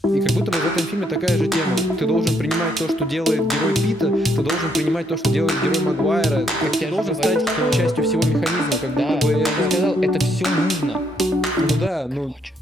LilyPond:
<<
  \new Staff \with { instrumentName = "Analog synth lead" } { \time 4/4 \key e \minor \tempo 4 = 121 g'8. r4. r16 g'8 r16 fis'8 r16 | a'8. r4. r16 a'8 r16 g'8 r16 | g'8. r4. r16 g'8 r16 fis'8 r16 | g'8. r4. r16 a'8 r16 b'8 r16 |
a'8. r4. r16 a'8 r16 fis'8 r16 | fis'8. r4. r16 fis'8 r16 e'8 r16 | }
  \new Staff \with { instrumentName = "Synth pluck" } { \time 4/4 \key e \minor e'16 r16 e'16 e'16 r16 e'16 e'16 r16 e'16 e'16 r16 e'16 e'16 r16 e'16 e'16 | r16 e'16 e'16 r16 e'16 e'16 r16 e'16 e'16 r16 e'16 e'16 r16 e'16 e'16 r16 | e'16 e'16 r16 e'16 e'16 r16 e'16 e'16 r16 e'16 e'16 r16 e'16 e'16 r16 e'16 | e'16 r16 e'16 e'16 r16 e'16 e'16 r16 e'16 e'16 g''16 b'16 e''16 r16 b'16 b'16 |
d'16 r16 d'16 d'16 r16 d'16 d'16 r16 d'16 d'16 r16 d'16 d'16 r16 d'16 d'16 | r16 d'16 d'16 r16 d'16 d'16 r16 d'16 d'16 r16 d'16 d'16 r16 d'16 d'16 r16 | }
  \new DrumStaff \with { instrumentName = "Drums" } \drummode { \time 4/4 r8 <hho toml>8 hc8 hho8 r8 <hho toml>8 hc8 hho8 | r8 <hho toml>8 hc8 hho8 r8 hho8 hc8 <hho toml>8 | r8 <hho toml>8 hc8 hho8 r8 <hho toml>8 hc8 hho8 | r8 <hho toml>8 hc8 hho8 r8 hho8 hc8 <hho toml>8 |
r8 <hho toml>8 hc8 hho8 r8 <hho toml>8 hc8 hho8 | r8 <hho toml>8 hc8 hho8 r8 hho8 hc8 <hho toml>8 | }
>>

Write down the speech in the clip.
И как будто бы в этом фильме такая же тема. Ты должен принимать то, что делает герой Пита, ты должен принимать то, что делает герой Магуайра. Так ты я же должен говорю, стать что- частью всего механизма. Как да, будто бы я это... же сказал, это все нужно. Ну да, ну, Короче.